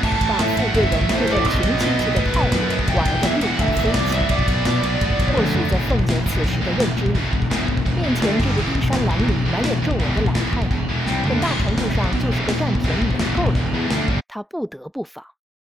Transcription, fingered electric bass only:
X:1
M:4/4
L:1/8
Q:1/4=169
K:Em
V:1 name="Fingered electric bass" clef=bass
A,,, A,,, A,, A,,, G,,, A,,, A,,,2 | B,,, B,,, B,, B,,, A,,, B,,, F,,2 | E,,, E,,, E,, E,,, D,, E,,, C,,2 | B,,, B,,, B,, B,,, A,,, B,,, D,,2 |
E,,, E,,, E,,, E,,, B,,, E,,, E,,, E,,, | E,,, E,,, E,,, E,,, E,,, E,,, D,, G,,, | E,,, E,,, E,,, E,,, B,,, E,,, E,,, E,,, | E,,, E,,, E,,, E,,, E,,, E,,, C,, D,, |
E,,, E,,, E,,, E,,, B,,, E,,, E,,, E,,, | E,,, E,,, E,,, E,,, E,,, E,, D,, G,,, |]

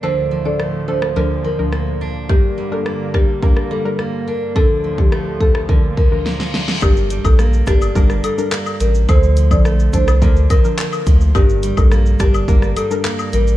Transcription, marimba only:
X:1
M:4/4
L:1/16
Q:1/4=106
K:Gdor
V:1 name="Marimba"
c2 z d z2 c z3 B z4 z | G2 z A z2 G z3 A z3 B z | A2 z G z2 A z3 B z4 z | G2 z A z2 G z3 A z3 B z |
c2 z d z2 c z3 B z4 z | G2 z A z2 G z3 A z3 B z |]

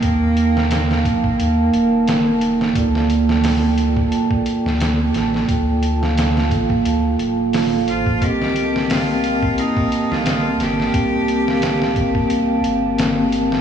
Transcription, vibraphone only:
X:1
M:4/4
L:1/16
Q:"Swing 16ths" 1/4=88
K:Cdor
V:1 name="Vibraphone"
[EBfg]3 [EBfg]12- [EBfg] | [FAd]3 [FAg]12- [FAg] | [FAg]3 [FAf]6- [FAf] [FAf]4 [FAc]2 | [CGBe]3 [CGBg]12- [CGBg] |
[CGBg]3 [CGBf]12- [CGBf] |]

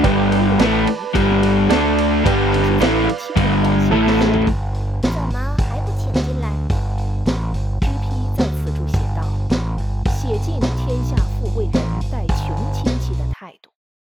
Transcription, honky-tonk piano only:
X:1
M:4/4
L:1/8
Q:1/4=108
K:Gmix
V:1 name="Honky-tonk piano"
[Bdg]2 [Bda]3 z [Ada]2 | [Bdg]2 [Bdf]3 z [Aea]2 | z8 | z8 |
z8 | z8 |]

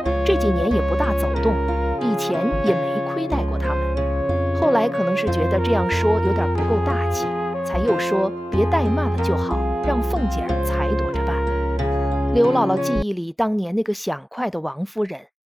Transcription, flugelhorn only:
X:1
M:4/4
L:1/8
Q:"Swing 16ths" 1/4=92
K:Dblyd
V:1 name="Flugelhorn"
d2 d2 B2 A d- | d2 z c d3 d | c B3 A3 d | c z A2 B A2 F |
c2 B2 A2 z d |]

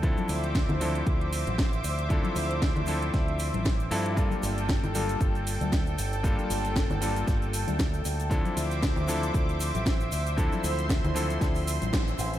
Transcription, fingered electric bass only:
X:1
M:4/4
L:1/16
Q:"Swing 16ths" 1/4=116
K:Dm
V:1 name="Fingered electric bass" clef=bass
D,, z D,,3 D,,3 D,,3 A,,,3 D,,2- | D,, z D,,3 D,,3 D,,3 A,,,3 G,,2- | G,, z G,,,3 G,,,3 G,,,3 D,,3 G,,,2- | G,,, z G,,,3 G,,,3 G,,,3 D,,3 D,,2- |
D,, z D,,3 D,,3 D,,3 A,,,3 D,,2- | D,, z D,,3 D,,3 D,,3 A,,,3 A,,,2 |]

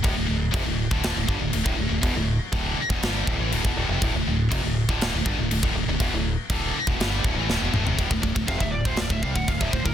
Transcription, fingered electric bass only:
X:1
M:4/4
L:1/16
Q:1/4=121
K:Dm
V:1 name="Fingered electric bass" clef=bass
D,,, D,,, D,,,2 F,,, D,,,2 D,,,2 D,,, G,,, D,,, D,,, D,,, D,,, D,,, | E,,, D,,,2 z D,,,2 z E,,, G,,,2 D,,, A,,, D,,, E,,, D,,, F,,, | D,,, D,,, D,,,2 F,,, D,,,2 D,,,2 D,,, G,,, D,,, D,,, D,,, D,,, D,,, | E,,, D,,,2 z D,,,2 z E,,, G,,,2 D,,, A,,, D,,, E,,, D,,, F,,, |
D,,, D,,, D,,, D,,, F,,, D,,,2 D,,, D,,, D,,, C,, D,,, D,,, D,,, D,,, D,,, |]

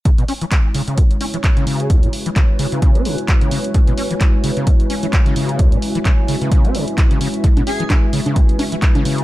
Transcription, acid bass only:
X:1
M:4/4
L:1/16
Q:"Swing 16ths" 1/4=130
K:C#m
V:1 name="Acid bass" clef=bass
C, B,, C E, z2 C, C, C,, z C E, z C, C,2 | C,, C, z E, C, z C, C, C, C C, z2 C, C, z | C, B,, C E, z2 C, C, C,, z C E, z C, C,2 | C,, C, z E, C, z C, C, C, C C, z2 C, C, z |
C, B,, C E, z2 C, C, C,, z C E, z C, C,2 |]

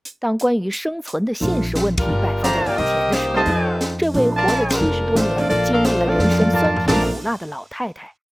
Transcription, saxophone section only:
X:1
M:4/4
L:1/8
Q:"Swing" 1/4=176
K:Bb
V:1 name="Saxophone section"
z8 | z3 [G,DFB]3 [A,DFc] [B,FGd] | [CGBe]2 [B,EGc] [B,EGc] [F,CEA]3 z | z3 [F,DAB]3 [A,DFc] [B,FAd] |
[B,FAd] [DABf] [A,DFc] [B,FAd]4 z | [F,A,DB] z6 z |]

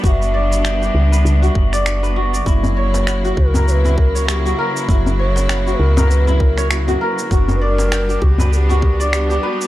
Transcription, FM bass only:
X:1
M:4/4
L:1/8
Q:"Swing 16ths" 1/4=99
K:none
V:1 name="FM bass" clef=bass
^F,,,3 ^C,, C,, F,,,3 | ^F,,,3 ^C,,4 z | ^F,,,3 ^C,,4 z | ^F,,,3 ^C,,4 z |]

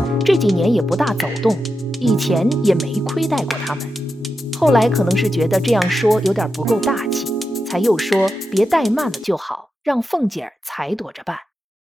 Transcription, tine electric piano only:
X:1
M:4/4
L:1/8
Q:"Swing 16ths" 1/4=104
K:Blyd
V:1 name="Tine electric piano"
[B,,CDFG]6- [B,,CDFG] [C,B,DEG]- | [C,B,DEG]8 | [B,,CDFG]6- [B,,CDFG] [A,CEG]- | [A,CEG]8 |]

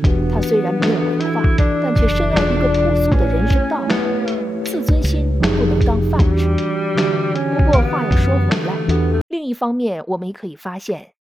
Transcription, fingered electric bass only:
X:1
M:4/4
L:1/8
Q:"Swing 16ths" 1/4=78
K:Edor
V:1 name="Fingered electric bass" clef=bass
E,,, z4 F,,, E,,,2 | A,,, z4 C,, =F,,,2 | E,, z4 F,, z E,, |]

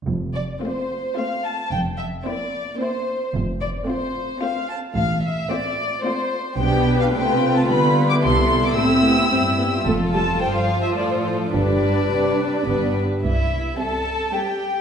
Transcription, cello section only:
X:1
M:3/4
L:1/8
Q:1/4=110
K:F
V:1 name="Cello section" clef=bass
F,,2 z4 | F,,2 z4 | F,,2 z4 | A,,2 z4 |
[K:C] B,,2 C,2 D,2 | C,2 A,,2 G,,2 | F,,2 G,,2 A,,2 | G,,2 C,2 G,,2 |
C,,2 z4 |]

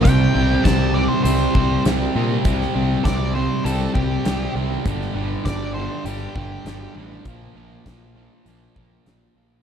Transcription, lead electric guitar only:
X:1
M:4/4
L:1/16
Q:1/4=100
K:Cmix
V:1 name="Lead electric guitar"
g4 a2 d c c4 z4 | z4 d2 c2 A2 G4 z2 | z4 d2 c2 G2 G4 z2 | z16 |]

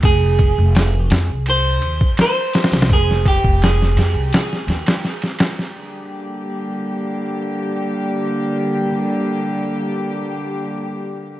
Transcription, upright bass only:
X:1
M:4/4
L:1/16
Q:1/4=84
K:Gphr
V:1 name="Upright bass" clef=bass
F,,,3 F,,,3 F,, C,,3 E,, z4 C,, | F,,,3 F,,,3 F,, C,, z2 E,, z4 z | z16 | z16 |]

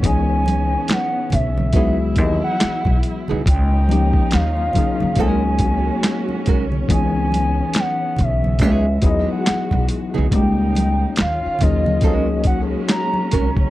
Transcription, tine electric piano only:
X:1
M:4/4
L:1/8
Q:"Swing 16ths" 1/4=70
K:C#dor
V:1 name="Tine electric piano"
[E,B,CDG] z3 [F,B,EFG] z3 | z [^E,A,CD=G] z [F,A,CD^G] [F,A,CDG] z3 | [E,B,CDG] z4 [F,B,DEG] z2 | [=G,A,CD=G] z2 [F,A,CD^G] [F,A,CDG] z3 |]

